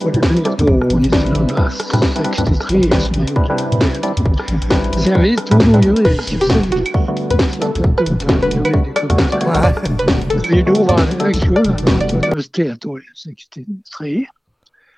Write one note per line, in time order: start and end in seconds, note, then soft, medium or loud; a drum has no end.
0.00 0.43 G3 loud
0.00 6.01 G3 medium
0.00 0.43 C4 medium
0.00 6.01 C4 medium
0.00 0.43 D4 medium
0.00 6.01 D4 medium
0.00 0.43 E4 medium
0.00 0.43 B4 loud
0.00 6.01 B4 medium
0.00 open hi-hat loud
0.14 0.21 A2 loud
0.14 closed hi-hat medium
0.23 kick loud
0.23 snare loud
0.37 closed hi-hat soft
0.45 0.54 G3 medium
0.45 0.54 C4 medium
0.45 0.54 D4 medium
0.45 0.54 E4 medium
0.45 0.54 D5 loud
0.45 open hi-hat medium
0.59 0.66 E2 medium
0.59 closed hi-hat medium
0.67 0.79 A1 loud
0.67 kick loud
0.81 cross-stick soft
0.90 1.02 A1 loud
0.90 open hi-hat loud
1.04 1.33 A1 medium
1.04 closed hi-hat medium
1.12 1.55 G3 medium
1.12 1.55 C4 medium
1.12 1.55 D4 medium
1.12 1.55 E4 medium
1.12 1.55 B4 loud
1.12 kick loud
1.12 snare loud
1.26 closed hi-hat soft
1.35 1.46 A1 loud
1.35 open hi-hat medium
1.49 closed hi-hat medium
1.57 1.66 G3 medium
1.57 1.66 C4 medium
1.57 1.66 D4 medium
1.57 1.66 E4 medium
1.57 1.66 B4 medium
1.57 kick loud
1.80 cross-stick medium
1.80 open hi-hat loud
1.93 2.01 A2 loud
1.93 2.12 G3 loud
1.93 2.12 C4 medium
1.93 2.12 D4 medium
1.93 2.12 E4 medium
1.93 2.12 B4 loud
1.93 cross-stick medium
1.93 closed hi-hat medium
2.02 kick loud
2.02 snare loud
2.16 2.22 G3 medium
2.16 2.22 C4 medium
2.16 2.22 D4 medium
2.16 2.22 E4 medium
2.16 2.22 B4 loud
2.16 closed hi-hat medium
2.24 2.33 G3 loud
2.24 2.33 C4 medium
2.24 2.33 D4 medium
2.24 2.33 E4 medium
2.24 2.33 B4 loud
2.24 open hi-hat medium
2.38 2.45 E2 medium
2.38 2.44 G3 medium
2.38 2.44 C4 medium
2.38 2.44 D4 medium
2.38 2.44 E4 medium
2.38 2.44 B4 medium
2.38 closed hi-hat medium
2.47 2.58 A1 loud
2.47 kick loud
2.60 cross-stick medium
2.69 2.81 A1 loud
2.69 open hi-hat loud
2.83 3.12 A1 medium
2.83 closed hi-hat medium
2.91 3.06 G3 medium
2.91 3.06 C4 medium
2.91 3.06 D4 medium
2.91 3.06 E4 medium
2.91 3.06 B4 loud
2.91 kick loud
2.91 snare loud
3.05 closed hi-hat soft
3.14 3.25 A1 loud
3.14 open hi-hat medium
3.28 closed hi-hat medium
3.36 3.47 G3 medium
3.36 3.47 C4 medium
3.36 3.47 D4 medium
3.36 3.47 E4 medium
3.36 3.47 B4 medium
3.36 kick loud
3.50 4.01 G3 loud
3.50 4.01 C4 medium
3.50 4.01 D4 medium
3.50 4.01 E4 medium
3.50 4.01 B4 loud
3.59 open hi-hat loud
3.72 3.80 A2 loud
3.72 closed hi-hat medium
3.81 kick loud
3.81 snare loud
3.95 closed hi-hat medium
4.03 4.13 G3 medium
4.03 4.13 C4 medium
4.03 4.13 D4 medium
4.03 4.13 E4 medium
4.03 4.13 D5 loud
4.03 open hi-hat loud
4.17 4.24 E2 medium
4.17 closed hi-hat medium
4.26 4.37 A1 loud
4.26 kick loud
4.40 cross-stick medium
4.48 4.60 A1 loud
4.48 open hi-hat loud
4.62 4.91 A1 medium
4.62 closed hi-hat medium
4.70 5.13 G3 medium
4.70 5.13 C4 medium
4.70 5.13 D4 medium
4.70 5.13 E4 medium
4.70 5.13 B4 loud
4.70 kick loud
4.70 snare loud
4.84 closed hi-hat soft
4.93 5.05 A1 loud
4.93 open hi-hat medium
5.07 closed hi-hat medium
5.15 5.25 G3 medium
5.15 5.25 C4 medium
5.15 5.25 D4 medium
5.15 5.25 E4 medium
5.15 5.25 B4 medium
5.15 kick loud
5.38 cross-stick medium
5.38 open hi-hat loud
5.51 5.84 A2 medium
5.51 5.57 G3 medium
5.51 5.57 C4 medium
5.51 5.57 D4 medium
5.51 5.57 E4 medium
5.51 5.57 B4 loud
5.51 cross-stick medium
5.51 closed hi-hat medium
5.60 kick loud
5.60 snare loud
5.74 5.80 G3 medium
5.74 5.80 C4 medium
5.74 5.80 D4 medium
5.74 5.80 E4 medium
5.74 5.80 B4 loud
5.74 closed hi-hat medium
5.82 5.94 C2 medium
5.82 open hi-hat medium
5.96 closed hi-hat medium
6.05 6.16 E1 loud
6.05 12.34 G3 medium
6.05 12.34 D4 medium
6.05 12.34 F#4 medium
6.05 12.34 A4 medium
6.05 6.25 B4 loud
6.05 kick loud
6.05 crash medium
6.19 cross-stick medium
6.27 6.39 E1 loud
6.27 open hi-hat loud
6.41 6.70 E1 medium
6.41 6.60 G4 medium
6.41 closed hi-hat medium
6.50 6.64 D3 medium
6.50 6.64 G3 medium
6.50 6.64 A3 medium
6.50 6.64 B3 medium
6.50 6.64 F#4 loud
6.50 kick loud
6.50 snare loud
6.63 closed hi-hat soft
6.72 6.84 E1 loud
6.72 6.87 F#4 medium
6.72 open hi-hat medium
6.86 closed hi-hat medium
6.86 claves medium
6.94 7.05 D3 medium
6.94 7.05 G3 medium
6.94 7.05 A3 medium
6.94 7.05 B3 medium
6.94 7.05 F#4 medium
6.94 kick loud
7.08 7.59 D3 loud
7.08 7.59 G3 medium
7.08 7.59 A3 medium
7.08 7.59 B3 medium
7.08 7.59 F#4 loud
7.17 open hi-hat loud
7.31 7.38 E2 loud
7.31 7.50 B4 medium
7.31 closed hi-hat medium
7.39 kick loud
7.39 snare loud
7.53 closed hi-hat soft
7.62 7.71 D3 medium
7.62 7.71 G3 medium
7.62 7.71 A3 medium
7.62 7.71 B3 medium
7.62 7.71 A4 loud
7.62 open hi-hat loud
7.75 7.83 B1 medium
7.75 closed hi-hat medium
7.84 7.96 E1 loud
7.84 kick loud
7.98 8.23 B4 medium
7.98 cross-stick medium
8.06 8.18 E1 loud
8.06 open hi-hat loud
8.20 8.49 E1 medium
8.20 closed hi-hat medium
8.29 8.71 D3 medium
8.29 8.71 G3 medium
8.29 8.71 A3 medium
8.29 8.71 B3 medium
8.29 8.71 F#4 loud
8.29 kick loud
8.29 snare loud
8.42 8.54 B4 medium
8.42 closed hi-hat soft
8.51 8.63 E1 loud
8.51 open hi-hat medium
8.65 8.84 B4 medium
8.65 closed hi-hat medium
8.65 claves medium
8.73 8.83 D3 medium
8.73 8.83 G3 medium
8.73 8.83 A3 medium
8.73 8.83 B3 medium
8.73 8.83 F#4 medium
8.73 kick loud
8.96 9.16 D5 medium
8.96 cross-stick medium
8.96 open hi-hat loud
8.96 claves medium
9.10 9.17 E2 loud
9.10 9.29 D3 medium
9.10 9.29 G3 medium
9.10 9.29 A3 medium
9.10 9.29 B3 medium
9.10 9.29 F#4 loud
9.10 cross-stick medium
9.10 closed hi-hat medium
9.18 kick loud
9.18 snare loud
9.32 9.39 D3 medium
9.32 9.39 G3 medium
9.32 9.39 A3 medium
9.32 9.39 B3 medium
9.32 9.39 F#4 loud
9.32 9.51 D5 medium
9.32 closed hi-hat soft
9.41 9.50 D3 loud
9.41 9.50 G3 medium
9.41 9.50 A3 medium
9.41 9.50 B3 medium
9.41 9.50 F#4 loud
9.41 open hi-hat medium
9.54 9.62 B1 medium
9.54 9.60 D3 medium
9.54 9.60 G3 medium
9.54 9.60 A3 medium
9.54 9.60 B3 medium
9.54 9.60 F#4 loud
9.54 closed hi-hat medium
9.63 9.75 E1 loud
9.63 9.84 D5 loud
9.63 kick loud
9.77 cross-stick medium
9.85 9.97 E1 loud
9.85 open hi-hat loud
9.99 10.28 E1 medium
9.99 10.19 B4 medium
9.99 closed hi-hat medium
10.08 10.22 D3 medium
10.08 10.22 G3 medium
10.08 10.22 A3 medium
10.08 10.22 B3 medium
10.08 10.22 F#4 loud
10.08 kick loud
10.08 snare loud
10.22 closed hi-hat soft
10.30 10.42 E1 loud
10.30 10.46 A4 medium
10.30 open hi-hat medium
10.44 closed hi-hat medium
10.44 claves medium
10.53 10.63 D3 medium
10.53 10.63 G3 medium
10.53 10.63 A3 medium
10.53 10.63 B3 medium
10.53 10.63 F#4 medium
10.53 kick loud
10.66 11.18 D3 loud
10.66 11.18 G3 medium
10.66 11.18 A3 medium
10.66 11.18 B3 medium
10.66 11.18 F#4 loud
10.75 open hi-hat loud
10.89 10.96 E2 loud
10.89 11.08 D5 medium
10.89 closed hi-hat medium
10.97 kick loud
10.97 snare loud
11.11 closed hi-hat soft
11.20 11.29 D3 medium
11.20 11.29 G3 medium
11.20 11.29 A3 medium
11.20 11.29 B3 medium
11.20 11.29 A4 loud
11.20 open hi-hat medium
11.33 11.41 B1 medium
11.33 closed hi-hat medium
11.42 11.54 E1 loud
11.42 kick loud
11.56 11.82 D5 medium
11.56 cross-stick medium
11.64 11.76 E1 loud
11.64 open hi-hat loud
11.78 12.07 E1 medium
11.78 closed hi-hat medium
11.87 12.30 D3 medium
11.87 12.30 G3 medium
11.87 12.30 A3 medium
11.87 12.30 B3 medium
11.87 12.30 F#4 loud
11.87 kick loud
11.87 snare loud
12.01 12.12 D5 medium
12.01 closed hi-hat soft
12.09 12.21 E1 loud
12.09 open hi-hat medium
12.23 12.34 D5 medium
12.23 closed hi-hat medium
12.23 claves medium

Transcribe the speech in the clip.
Och det blev då 1963 som jag gjorde den delen. Sen vi tog då juridiska studier. Slapp jag inte undan juridikum där. Vid dåvarande högskolan, det var inte universitet då, 63.